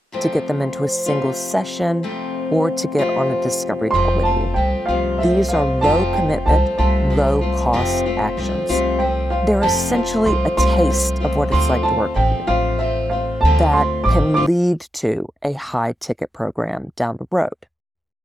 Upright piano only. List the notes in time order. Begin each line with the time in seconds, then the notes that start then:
3.91 C6
4.23 A5
4.54 G5
4.86 F5
5.18 E5
5.48 F5
5.81 A5
6.14 G5
6.46 A5
6.78 A5
8.99 G5
9.30 F5
9.62 A5
10.26 C6
10.57 C6
11.52 C6
11.83 A5
12.16 G5
12.48 F5
12.79 E5
13.10 F5
13.41 A5
13.73 C6
14.04 D6
14.34 D6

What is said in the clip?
to get them into a single session or to get on a discovery call with you. These are low commitment, low cost actions. They're essentially a taste of what it's like to work with you that can lead to a high ticket program down the road.